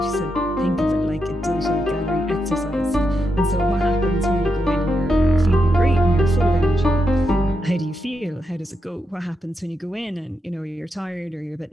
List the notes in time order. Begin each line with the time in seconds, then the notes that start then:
Already playing: G1 G3 F4 A#4 C6 D6
0.13 G4
0.35 D4 C6
0.57 C4
0.78 G#1 G#3 C4 D#4
1.21 G4
1.43 F4
1.65 F4
1.86 G4
2.08 F4
2.30 G4
2.51 D4
2.73 C4
2.94 G1 G3 D4 F4 A#4
3.37 G4 A#5
3.60 F4
3.81 F4
4.02 G4
4.23 F4
4.45 G4
4.67 D4
4.87 C4
5.10 F1 F3 D#4 G#4
5.52 G4 C6
5.74 F4
5.96 F4
6.19 G4
6.40 F4
6.62 G4
6.85 D4 A#5
7.07 C4
7.28 G1 G3 A#5